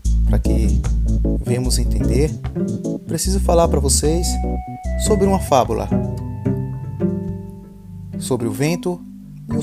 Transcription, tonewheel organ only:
0.29 0.37 A2 medium
0.45 0.57 E3 medium
0.45 0.57 A3 medium
0.45 0.57 C#4 medium
0.69 0.77 A2 medium
1.08 1.16 A2 medium
1.24 1.36 E3 medium
1.24 1.36 A3 medium
1.24 1.36 C#4 medium
1.47 1.56 A2 medium
1.88 1.96 A2 medium
2.04 2.16 E3 medium
2.04 2.16 A3 medium
2.04 2.16 C#4 medium
2.28 2.36 A2 medium
2.68 2.76 A2 medium
2.84 2.96 E3 medium
2.84 2.96 A3 medium
2.84 2.96 C#4 medium
3.07 3.16 A2 medium
3.47 3.56 B2 medium
3.63 3.75 F#3 medium
3.63 3.76 B3 medium
3.63 3.76 D4 medium
3.87 3.95 B2 medium
4.28 4.36 B2 medium
4.43 4.55 F#3 medium
4.43 4.56 B3 medium
4.43 4.56 D4 medium
4.67 4.76 B2 medium
5.08 5.16 B2 medium
5.24 5.36 F#3 medium
5.24 5.36 B3 medium
5.24 5.36 D4 medium
5.48 5.56 B2 medium
5.88 5.96 B2 medium
6.03 6.15 F#3 medium
6.03 6.16 B3 medium
6.03 6.16 D4 medium
6.67 6.75 A2 medium
6.83 6.95 E3 medium
6.83 6.95 A3 medium
6.83 6.96 C#4 medium
7.07 7.15 A2 medium
7.47 7.55 A2 medium
7.63 7.75 E3 medium
7.63 7.75 A3 medium
7.63 7.75 C#4 medium
7.87 7.95 A2 medium
8.28 8.36 A2 soft
8.43 8.55 E3 medium
8.43 8.55 A3 medium
8.43 8.55 C#4 medium
8.67 8.75 A2 medium
9.07 9.15 A2 medium
9.23 9.35 E3 medium
9.23 9.36 A3 medium
9.23 9.36 C#4 medium
9.47 9.55 A2 medium

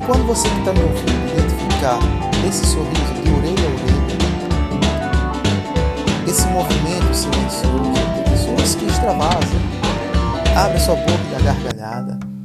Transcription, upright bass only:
0.02 muted upright bass stroke medium
0.14 0.32 E2 medium
0.33 0.43 E2 medium
0.44 0.62 A1 medium
0.64 muted upright bass stroke medium
0.76 0.94 G1 loud
0.96 muted upright bass stroke medium
1.08 1.25 D2 loud
1.28 muted upright bass stroke medium
1.38 1.56 D2 medium
1.58 muted upright bass stroke medium
1.69 1.87 D2 medium
1.90 muted upright bass stroke medium
2.01 2.19 G1 medium
2.21 muted upright bass stroke medium
2.32 2.50 G1 loud
2.51 muted upright bass stroke medium
2.64 2.81 B1 medium
2.83 2.93 B1 medium
2.95 3.12 C2 medium
3.14 muted upright bass stroke medium
3.26 3.44 G1 medium
3.46 muted upright bass stroke medium
3.58 3.75 D2 loud
3.78 muted upright bass stroke medium
3.88 4.06 D2 medium
4.09 muted upright bass stroke medium
4.20 4.38 D2 loud
4.40 muted upright bass stroke medium
4.51 4.69 D2 medium
4.71 muted upright bass stroke medium
4.83 5.00 D2 medium
5.03 muted upright bass stroke medium
5.13 5.31 F#2 medium
5.34 5.44 F#2 medium
5.44 5.62 G2 medium
5.64 muted upright bass stroke medium
5.76 5.94 D2 loud
5.96 muted upright bass stroke medium
6.07 6.25 A2 loud
6.28 muted upright bass stroke medium
6.39 6.57 A2 medium
6.59 muted upright bass stroke medium
6.70 6.88 B1 medium
6.90 muted upright bass stroke medium
7.01 7.19 C2 medium
7.21 muted upright bass stroke medium
7.32 7.50 C2 loud
7.52 muted upright bass stroke medium
7.64 7.82 E2 medium
7.84 7.94 E2 medium
7.96 8.14 A1 loud
8.16 muted upright bass stroke medium
8.26 8.44 G1 medium
8.47 muted upright bass stroke medium
8.58 8.76 E2 loud
8.78 muted upright bass stroke medium
8.89 9.07 D2 medium
9.10 muted upright bass stroke medium
9.21 9.38 F#1 medium
9.40 muted upright bass stroke medium
9.51 9.69 G1 loud
9.72 muted upright bass stroke medium
9.83 10.01 G1 loud
10.03 muted upright bass stroke medium
10.14 10.32 B1 medium
10.34 10.44 B1 medium
10.46 10.63 C2 medium
10.66 muted upright bass stroke medium
10.77 10.95 C2 loud
10.97 muted upright bass stroke medium
11.08 11.26 G2 loud
11.28 muted upright bass stroke medium
11.39 11.57 G2 medium
11.59 muted upright bass stroke medium

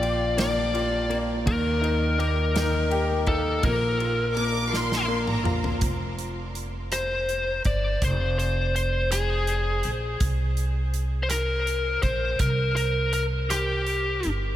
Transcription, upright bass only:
0.00 1.43 A#1 loud
1.47 3.60 D#2 loud
3.64 5.78 A#1 loud
5.82 7.61 F1 medium
7.65 8.00 G1 medium
8.02 9.80 F1 loud
9.85 10.19 A#1 medium
10.21 11.99 C2 medium
12.03 12.38 A#1 medium
12.40 14.20 C2 medium
14.25 14.55 G1 medium

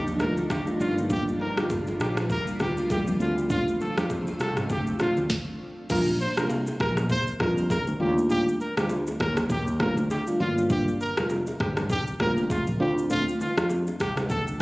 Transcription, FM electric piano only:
0.20 0.43 G3 medium
0.20 0.43 A3 medium
0.20 0.43 D4 medium
0.20 0.43 F4 medium
0.67 0.79 G3 medium
0.67 0.87 A3 medium
0.67 0.79 D4 medium
0.67 0.79 F4 medium
0.80 1.08 G3 loud
0.80 1.08 A#3 medium
0.80 1.08 D4 medium
0.80 1.08 F4 loud
1.09 1.32 G3 medium
1.09 1.33 A#3 medium
1.09 1.33 D4 medium
1.09 1.33 F4 loud
1.57 1.77 G3 medium
1.57 1.77 A#3 medium
1.57 1.77 D4 medium
1.57 1.78 F4 medium
2.60 2.83 G3 medium
2.60 2.83 A#3 medium
2.60 2.83 D4 medium
2.60 2.83 F4 medium
3.20 3.48 A3 medium
3.20 3.48 C4 medium
3.20 3.48 D4 medium
3.20 3.48 F4 loud
3.50 3.73 A3 medium
3.50 3.73 C4 medium
3.50 3.73 D4 medium
3.50 3.73 F4 loud
3.97 4.17 A3 medium
3.97 4.17 C4 medium
3.97 4.17 D4 medium
3.97 4.18 F4 medium
5.00 5.23 A3 medium
5.00 5.23 C4 medium
5.00 5.23 D4 medium
5.00 5.23 F4 medium
5.90 6.13 G3 medium
5.90 6.13 A#3 medium
5.90 6.13 D4 medium
5.90 6.13 F4 loud
6.37 6.57 G3 medium
6.37 6.57 A#3 medium
6.37 6.57 D4 medium
6.37 6.57 F4 medium
7.40 7.63 G3 medium
7.40 7.63 A#3 medium
7.40 7.63 D4 medium
7.40 7.63 F4 medium
8.00 8.28 G3 medium
8.00 8.28 A3 medium
8.00 8.28 D4 medium
8.00 8.28 F4 loud
8.30 8.53 G3 loud
8.30 8.53 A3 medium
8.30 8.53 D4 medium
8.30 8.53 F4 loud
8.77 8.97 G3 medium
8.77 8.97 A3 medium
8.77 8.97 D4 medium
8.77 8.97 F4 medium
9.79 10.03 G3 medium
9.79 10.03 A3 medium
9.79 10.03 D4 medium
9.79 10.03 F4 medium
10.27 10.39 G3 medium
10.27 10.47 A3 medium
10.27 10.39 D4 medium
10.27 10.39 F4 medium
10.40 10.68 G3 medium
10.40 10.68 A#3 medium
10.40 10.68 D4 medium
10.40 10.68 F4 loud
10.70 10.93 G3 loud
10.70 10.93 A#3 medium
10.70 10.93 D4 medium
10.70 10.93 F4 loud
11.17 11.37 G3 medium
11.17 11.37 A#3 medium
11.17 11.38 D4 medium
11.17 11.38 F4 medium
12.20 12.43 G3 medium
12.20 12.43 A#3 medium
12.20 12.43 D4 medium
12.20 12.43 F4 medium
12.80 13.08 A3 medium
12.80 13.08 C4 medium
12.80 13.08 D4 medium
12.80 13.08 F4 loud
13.10 13.33 A3 medium
13.10 13.33 C4 medium
13.10 13.33 D4 medium
13.10 13.33 F4 loud
13.57 13.77 A3 medium
13.57 13.77 C4 medium
13.57 13.77 D4 medium
13.57 13.78 F4 medium

